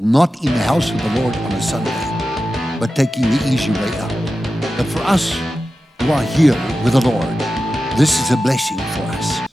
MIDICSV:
0, 0, Header, 1, 5, 480
1, 0, Start_track
1, 0, Key_signature, 0, "minor"
1, 0, Tempo, 692841
1, 330, Time_signature, 4, 2, 24, 8
1, 6557, End_track
2, 0, Start_track
2, 0, Title_t, "Lead electric guitar"
2, 0, Program_c, 0, 29
2, 334, Note_on_c, 0, 76, 88
2, 554, Note_off_c, 0, 76, 0
2, 572, Note_on_c, 0, 77, 92
2, 809, Note_off_c, 0, 77, 0
2, 812, Note_on_c, 0, 79, 101
2, 1274, Note_off_c, 0, 79, 0
2, 1277, Note_on_c, 0, 81, 98
2, 1972, Note_off_c, 0, 81, 0
2, 2013, Note_on_c, 0, 76, 77
2, 2940, Note_off_c, 0, 76, 0
2, 4173, Note_on_c, 0, 76, 98
2, 4410, Note_off_c, 0, 76, 0
2, 4413, Note_on_c, 0, 77, 91
2, 4632, Note_off_c, 0, 77, 0
2, 4641, Note_on_c, 0, 79, 111
2, 5122, Note_off_c, 0, 79, 0
2, 5125, Note_on_c, 0, 81, 100
2, 5578, Note_off_c, 0, 81, 0
2, 5601, Note_on_c, 0, 81, 105
2, 6088, Note_off_c, 0, 81, 0
2, 6091, Note_on_c, 0, 79, 102
2, 6336, Note_off_c, 0, 79, 0
2, 6341, Note_on_c, 0, 81, 102
2, 6557, Note_off_c, 0, 81, 0
2, 6557, End_track
3, 0, Start_track
3, 0, Title_t, "Distorted electric guitar"
3, 0, Program_c, 1, 30
3, 324, Note_on_c, 1, 45, 100
3, 331, Note_on_c, 1, 52, 102
3, 439, Note_off_c, 1, 45, 0
3, 443, Note_off_c, 1, 52, 0
3, 448, Note_on_c, 1, 45, 74
3, 450, Note_on_c, 1, 52, 72
3, 561, Note_off_c, 1, 45, 0
3, 562, Note_off_c, 1, 52, 0
3, 569, Note_on_c, 1, 45, 65
3, 570, Note_on_c, 1, 52, 71
3, 681, Note_off_c, 1, 45, 0
3, 683, Note_on_c, 1, 47, 97
3, 686, Note_off_c, 1, 52, 0
3, 689, Note_on_c, 1, 54, 105
3, 798, Note_off_c, 1, 47, 0
3, 801, Note_off_c, 1, 54, 0
3, 807, Note_on_c, 1, 45, 62
3, 811, Note_on_c, 1, 52, 73
3, 916, Note_off_c, 1, 45, 0
3, 919, Note_off_c, 1, 52, 0
3, 924, Note_on_c, 1, 45, 58
3, 927, Note_on_c, 1, 52, 69
3, 1037, Note_off_c, 1, 45, 0
3, 1041, Note_off_c, 1, 52, 0
3, 1045, Note_on_c, 1, 45, 67
3, 1049, Note_on_c, 1, 52, 75
3, 1158, Note_off_c, 1, 45, 0
3, 1159, Note_off_c, 1, 52, 0
3, 1166, Note_on_c, 1, 45, 63
3, 1167, Note_on_c, 1, 52, 77
3, 1277, Note_off_c, 1, 45, 0
3, 1285, Note_off_c, 1, 52, 0
3, 1285, Note_on_c, 1, 45, 111
3, 1293, Note_on_c, 1, 52, 99
3, 1398, Note_off_c, 1, 45, 0
3, 1402, Note_off_c, 1, 52, 0
3, 1411, Note_on_c, 1, 45, 62
3, 1411, Note_on_c, 1, 52, 74
3, 1522, Note_off_c, 1, 45, 0
3, 1525, Note_off_c, 1, 52, 0
3, 1525, Note_on_c, 1, 48, 93
3, 1527, Note_on_c, 1, 55, 96
3, 1638, Note_off_c, 1, 48, 0
3, 1639, Note_off_c, 1, 55, 0
3, 1643, Note_on_c, 1, 45, 72
3, 1648, Note_on_c, 1, 52, 66
3, 1752, Note_off_c, 1, 52, 0
3, 1757, Note_off_c, 1, 45, 0
3, 1760, Note_on_c, 1, 52, 89
3, 1766, Note_on_c, 1, 59, 87
3, 1875, Note_off_c, 1, 52, 0
3, 1878, Note_off_c, 1, 59, 0
3, 2238, Note_on_c, 1, 45, 97
3, 2242, Note_on_c, 1, 52, 106
3, 2352, Note_off_c, 1, 52, 0
3, 2354, Note_off_c, 1, 45, 0
3, 2360, Note_on_c, 1, 52, 76
3, 2362, Note_on_c, 1, 45, 70
3, 2469, Note_off_c, 1, 45, 0
3, 2473, Note_off_c, 1, 52, 0
3, 2477, Note_on_c, 1, 45, 61
3, 2482, Note_on_c, 1, 52, 77
3, 2588, Note_off_c, 1, 45, 0
3, 2591, Note_on_c, 1, 47, 102
3, 2594, Note_off_c, 1, 52, 0
3, 2597, Note_on_c, 1, 54, 97
3, 2710, Note_off_c, 1, 47, 0
3, 2713, Note_off_c, 1, 54, 0
3, 2722, Note_on_c, 1, 45, 66
3, 2727, Note_on_c, 1, 52, 70
3, 2832, Note_off_c, 1, 45, 0
3, 2835, Note_off_c, 1, 52, 0
3, 2840, Note_on_c, 1, 45, 66
3, 2843, Note_on_c, 1, 52, 69
3, 2951, Note_off_c, 1, 45, 0
3, 2958, Note_off_c, 1, 52, 0
3, 2959, Note_on_c, 1, 45, 64
3, 2966, Note_on_c, 1, 52, 71
3, 3075, Note_off_c, 1, 45, 0
3, 3079, Note_off_c, 1, 52, 0
3, 3083, Note_on_c, 1, 45, 64
3, 3087, Note_on_c, 1, 52, 72
3, 3192, Note_off_c, 1, 45, 0
3, 3198, Note_off_c, 1, 52, 0
3, 3200, Note_on_c, 1, 45, 92
3, 3207, Note_on_c, 1, 52, 117
3, 3311, Note_off_c, 1, 45, 0
3, 3317, Note_off_c, 1, 52, 0
3, 3320, Note_on_c, 1, 45, 59
3, 3326, Note_on_c, 1, 52, 73
3, 3437, Note_off_c, 1, 45, 0
3, 3440, Note_on_c, 1, 48, 89
3, 3444, Note_off_c, 1, 52, 0
3, 3447, Note_on_c, 1, 55, 110
3, 3554, Note_off_c, 1, 48, 0
3, 3558, Note_off_c, 1, 55, 0
3, 3562, Note_on_c, 1, 45, 66
3, 3563, Note_on_c, 1, 52, 78
3, 3674, Note_off_c, 1, 52, 0
3, 3680, Note_off_c, 1, 45, 0
3, 3682, Note_on_c, 1, 52, 90
3, 3689, Note_on_c, 1, 59, 97
3, 3795, Note_off_c, 1, 52, 0
3, 3798, Note_off_c, 1, 59, 0
3, 4155, Note_on_c, 1, 45, 98
3, 4164, Note_on_c, 1, 52, 118
3, 4272, Note_off_c, 1, 45, 0
3, 4276, Note_off_c, 1, 52, 0
3, 4285, Note_on_c, 1, 45, 69
3, 4287, Note_on_c, 1, 52, 80
3, 4393, Note_off_c, 1, 45, 0
3, 4395, Note_off_c, 1, 52, 0
3, 4402, Note_on_c, 1, 45, 63
3, 4404, Note_on_c, 1, 52, 73
3, 4516, Note_off_c, 1, 45, 0
3, 4519, Note_off_c, 1, 52, 0
3, 4519, Note_on_c, 1, 47, 102
3, 4522, Note_on_c, 1, 54, 99
3, 4634, Note_off_c, 1, 47, 0
3, 4636, Note_off_c, 1, 54, 0
3, 4641, Note_on_c, 1, 45, 69
3, 4646, Note_on_c, 1, 52, 70
3, 4756, Note_off_c, 1, 45, 0
3, 4759, Note_off_c, 1, 52, 0
3, 4764, Note_on_c, 1, 45, 64
3, 4768, Note_on_c, 1, 52, 72
3, 4873, Note_off_c, 1, 45, 0
3, 4876, Note_off_c, 1, 52, 0
3, 4882, Note_on_c, 1, 45, 65
3, 4884, Note_on_c, 1, 52, 64
3, 4992, Note_off_c, 1, 45, 0
3, 4997, Note_off_c, 1, 52, 0
3, 5001, Note_on_c, 1, 45, 71
3, 5005, Note_on_c, 1, 52, 67
3, 5118, Note_off_c, 1, 45, 0
3, 5122, Note_off_c, 1, 52, 0
3, 5126, Note_on_c, 1, 45, 109
3, 5131, Note_on_c, 1, 52, 105
3, 5234, Note_off_c, 1, 45, 0
3, 5237, Note_off_c, 1, 52, 0
3, 5243, Note_on_c, 1, 45, 60
3, 5245, Note_on_c, 1, 52, 74
3, 5359, Note_off_c, 1, 45, 0
3, 5362, Note_on_c, 1, 48, 104
3, 5365, Note_off_c, 1, 52, 0
3, 5369, Note_on_c, 1, 55, 101
3, 5476, Note_off_c, 1, 48, 0
3, 5480, Note_off_c, 1, 55, 0
3, 5488, Note_on_c, 1, 45, 66
3, 5491, Note_on_c, 1, 52, 77
3, 5602, Note_off_c, 1, 52, 0
3, 5606, Note_off_c, 1, 45, 0
3, 5611, Note_on_c, 1, 52, 100
3, 5618, Note_on_c, 1, 59, 93
3, 5721, Note_off_c, 1, 52, 0
3, 5725, Note_off_c, 1, 59, 0
3, 6094, Note_on_c, 1, 45, 97
3, 6098, Note_on_c, 1, 52, 117
3, 6203, Note_off_c, 1, 45, 0
3, 6203, Note_off_c, 1, 52, 0
3, 6211, Note_on_c, 1, 45, 70
3, 6212, Note_on_c, 1, 52, 72
3, 6323, Note_off_c, 1, 45, 0
3, 6325, Note_off_c, 1, 52, 0
3, 6331, Note_on_c, 1, 45, 66
3, 6333, Note_on_c, 1, 52, 67
3, 6444, Note_off_c, 1, 45, 0
3, 6447, Note_on_c, 1, 47, 92
3, 6448, Note_off_c, 1, 52, 0
3, 6451, Note_on_c, 1, 54, 107
3, 6557, Note_off_c, 1, 47, 0
3, 6557, Note_off_c, 1, 54, 0
3, 6557, End_track
4, 0, Start_track
4, 0, Title_t, "Picked electric bass"
4, 0, Program_c, 2, 34
4, 328, Note_on_c, 2, 33, 84
4, 440, Note_off_c, 2, 33, 0
4, 448, Note_on_c, 2, 33, 83
4, 560, Note_off_c, 2, 33, 0
4, 568, Note_on_c, 2, 33, 77
4, 679, Note_off_c, 2, 33, 0
4, 683, Note_on_c, 2, 35, 87
4, 797, Note_off_c, 2, 35, 0
4, 805, Note_on_c, 2, 33, 83
4, 918, Note_off_c, 2, 33, 0
4, 926, Note_on_c, 2, 33, 85
4, 1038, Note_off_c, 2, 33, 0
4, 1045, Note_on_c, 2, 33, 79
4, 1157, Note_off_c, 2, 33, 0
4, 1163, Note_on_c, 2, 33, 82
4, 1276, Note_off_c, 2, 33, 0
4, 1285, Note_on_c, 2, 33, 102
4, 1397, Note_off_c, 2, 33, 0
4, 1402, Note_on_c, 2, 33, 87
4, 1515, Note_off_c, 2, 33, 0
4, 1519, Note_on_c, 2, 36, 93
4, 1634, Note_off_c, 2, 36, 0
4, 1642, Note_on_c, 2, 33, 73
4, 1755, Note_off_c, 2, 33, 0
4, 1761, Note_on_c, 2, 40, 98
4, 1875, Note_off_c, 2, 40, 0
4, 2239, Note_on_c, 2, 33, 87
4, 2353, Note_off_c, 2, 33, 0
4, 2359, Note_on_c, 2, 33, 85
4, 2473, Note_off_c, 2, 33, 0
4, 2482, Note_on_c, 2, 33, 72
4, 2594, Note_off_c, 2, 33, 0
4, 2599, Note_on_c, 2, 35, 96
4, 2713, Note_off_c, 2, 35, 0
4, 2721, Note_on_c, 2, 33, 89
4, 2833, Note_off_c, 2, 33, 0
4, 2840, Note_on_c, 2, 33, 79
4, 2953, Note_off_c, 2, 33, 0
4, 2962, Note_on_c, 2, 33, 85
4, 3074, Note_off_c, 2, 33, 0
4, 3078, Note_on_c, 2, 33, 82
4, 3192, Note_off_c, 2, 33, 0
4, 3197, Note_on_c, 2, 33, 94
4, 3311, Note_off_c, 2, 33, 0
4, 3322, Note_on_c, 2, 33, 88
4, 3434, Note_off_c, 2, 33, 0
4, 3441, Note_on_c, 2, 36, 101
4, 3553, Note_off_c, 2, 36, 0
4, 3560, Note_on_c, 2, 33, 82
4, 3673, Note_off_c, 2, 33, 0
4, 3680, Note_on_c, 2, 40, 104
4, 3793, Note_off_c, 2, 40, 0
4, 4160, Note_on_c, 2, 33, 91
4, 4273, Note_off_c, 2, 33, 0
4, 4276, Note_on_c, 2, 33, 88
4, 4391, Note_off_c, 2, 33, 0
4, 4397, Note_on_c, 2, 33, 81
4, 4511, Note_off_c, 2, 33, 0
4, 4518, Note_on_c, 2, 35, 102
4, 4632, Note_off_c, 2, 35, 0
4, 4640, Note_on_c, 2, 33, 79
4, 4753, Note_off_c, 2, 33, 0
4, 4758, Note_on_c, 2, 33, 87
4, 4872, Note_off_c, 2, 33, 0
4, 4877, Note_on_c, 2, 33, 86
4, 4992, Note_off_c, 2, 33, 0
4, 4998, Note_on_c, 2, 33, 83
4, 5113, Note_off_c, 2, 33, 0
4, 5121, Note_on_c, 2, 33, 99
4, 5234, Note_off_c, 2, 33, 0
4, 5243, Note_on_c, 2, 33, 87
4, 5355, Note_off_c, 2, 33, 0
4, 5361, Note_on_c, 2, 36, 88
4, 5474, Note_off_c, 2, 36, 0
4, 5482, Note_on_c, 2, 33, 84
4, 5595, Note_off_c, 2, 33, 0
4, 5606, Note_on_c, 2, 40, 97
4, 5717, Note_off_c, 2, 40, 0
4, 6086, Note_on_c, 2, 33, 93
4, 6198, Note_off_c, 2, 33, 0
4, 6205, Note_on_c, 2, 33, 81
4, 6318, Note_off_c, 2, 33, 0
4, 6325, Note_on_c, 2, 33, 80
4, 6438, Note_off_c, 2, 33, 0
4, 6445, Note_on_c, 2, 35, 90
4, 6557, Note_off_c, 2, 35, 0
4, 6557, End_track
5, 0, Start_track
5, 0, Title_t, "Drums"
5, 326, Note_on_c, 9, 49, 68
5, 327, Note_on_c, 9, 36, 113
5, 396, Note_off_c, 9, 36, 0
5, 396, Note_off_c, 9, 49, 0
5, 446, Note_on_c, 9, 36, 94
5, 515, Note_off_c, 9, 36, 0
5, 566, Note_on_c, 9, 36, 97
5, 635, Note_off_c, 9, 36, 0
5, 685, Note_on_c, 9, 36, 110
5, 755, Note_off_c, 9, 36, 0
5, 806, Note_on_c, 9, 36, 96
5, 807, Note_on_c, 9, 49, 65
5, 875, Note_off_c, 9, 36, 0
5, 876, Note_off_c, 9, 49, 0
5, 925, Note_on_c, 9, 36, 97
5, 994, Note_off_c, 9, 36, 0
5, 1045, Note_on_c, 9, 36, 78
5, 1114, Note_off_c, 9, 36, 0
5, 1164, Note_on_c, 9, 36, 92
5, 1233, Note_off_c, 9, 36, 0
5, 1282, Note_on_c, 9, 49, 67
5, 1289, Note_on_c, 9, 38, 127
5, 1351, Note_off_c, 9, 49, 0
5, 1358, Note_off_c, 9, 38, 0
5, 1402, Note_on_c, 9, 36, 98
5, 1471, Note_off_c, 9, 36, 0
5, 1522, Note_on_c, 9, 36, 115
5, 1591, Note_off_c, 9, 36, 0
5, 1642, Note_on_c, 9, 36, 105
5, 1711, Note_off_c, 9, 36, 0
5, 1761, Note_on_c, 9, 36, 116
5, 1765, Note_on_c, 9, 49, 61
5, 1831, Note_off_c, 9, 36, 0
5, 1835, Note_off_c, 9, 49, 0
5, 2238, Note_on_c, 9, 49, 64
5, 2240, Note_on_c, 9, 36, 107
5, 2307, Note_off_c, 9, 49, 0
5, 2309, Note_off_c, 9, 36, 0
5, 2361, Note_on_c, 9, 36, 97
5, 2430, Note_off_c, 9, 36, 0
5, 2481, Note_on_c, 9, 36, 92
5, 2550, Note_off_c, 9, 36, 0
5, 2600, Note_on_c, 9, 36, 104
5, 2669, Note_off_c, 9, 36, 0
5, 2719, Note_on_c, 9, 49, 62
5, 2720, Note_on_c, 9, 36, 98
5, 2788, Note_off_c, 9, 49, 0
5, 2789, Note_off_c, 9, 36, 0
5, 2840, Note_on_c, 9, 36, 99
5, 2909, Note_off_c, 9, 36, 0
5, 2960, Note_on_c, 9, 36, 83
5, 3030, Note_off_c, 9, 36, 0
5, 3079, Note_on_c, 9, 36, 94
5, 3148, Note_off_c, 9, 36, 0
5, 3198, Note_on_c, 9, 49, 68
5, 3205, Note_on_c, 9, 38, 120
5, 3267, Note_off_c, 9, 49, 0
5, 3274, Note_off_c, 9, 38, 0
5, 3319, Note_on_c, 9, 36, 104
5, 3388, Note_off_c, 9, 36, 0
5, 3440, Note_on_c, 9, 36, 110
5, 3510, Note_off_c, 9, 36, 0
5, 3561, Note_on_c, 9, 36, 94
5, 3630, Note_off_c, 9, 36, 0
5, 3680, Note_on_c, 9, 36, 108
5, 3681, Note_on_c, 9, 49, 53
5, 3750, Note_off_c, 9, 36, 0
5, 3750, Note_off_c, 9, 49, 0
5, 4160, Note_on_c, 9, 36, 111
5, 4160, Note_on_c, 9, 49, 64
5, 4229, Note_off_c, 9, 36, 0
5, 4229, Note_off_c, 9, 49, 0
5, 4279, Note_on_c, 9, 36, 84
5, 4348, Note_off_c, 9, 36, 0
5, 4398, Note_on_c, 9, 36, 101
5, 4468, Note_off_c, 9, 36, 0
5, 4519, Note_on_c, 9, 36, 102
5, 4588, Note_off_c, 9, 36, 0
5, 4638, Note_on_c, 9, 49, 59
5, 4639, Note_on_c, 9, 36, 101
5, 4707, Note_off_c, 9, 49, 0
5, 4709, Note_off_c, 9, 36, 0
5, 4760, Note_on_c, 9, 36, 100
5, 4829, Note_off_c, 9, 36, 0
5, 4880, Note_on_c, 9, 36, 89
5, 4950, Note_off_c, 9, 36, 0
5, 5000, Note_on_c, 9, 36, 91
5, 5069, Note_off_c, 9, 36, 0
5, 5121, Note_on_c, 9, 49, 77
5, 5128, Note_on_c, 9, 38, 126
5, 5190, Note_off_c, 9, 49, 0
5, 5197, Note_off_c, 9, 38, 0
5, 5242, Note_on_c, 9, 36, 90
5, 5311, Note_off_c, 9, 36, 0
5, 5363, Note_on_c, 9, 36, 103
5, 5432, Note_off_c, 9, 36, 0
5, 5482, Note_on_c, 9, 36, 98
5, 5552, Note_off_c, 9, 36, 0
5, 5603, Note_on_c, 9, 36, 111
5, 5606, Note_on_c, 9, 49, 63
5, 5672, Note_off_c, 9, 36, 0
5, 5675, Note_off_c, 9, 49, 0
5, 6085, Note_on_c, 9, 36, 103
5, 6087, Note_on_c, 9, 49, 68
5, 6155, Note_off_c, 9, 36, 0
5, 6156, Note_off_c, 9, 49, 0
5, 6205, Note_on_c, 9, 36, 94
5, 6274, Note_off_c, 9, 36, 0
5, 6325, Note_on_c, 9, 36, 93
5, 6394, Note_off_c, 9, 36, 0
5, 6444, Note_on_c, 9, 36, 107
5, 6514, Note_off_c, 9, 36, 0
5, 6557, End_track
0, 0, End_of_file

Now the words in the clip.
not in the house of the Lord on a Sunday, but taking the easy way out. But for us who are here with the Lord, this is a blessing for us.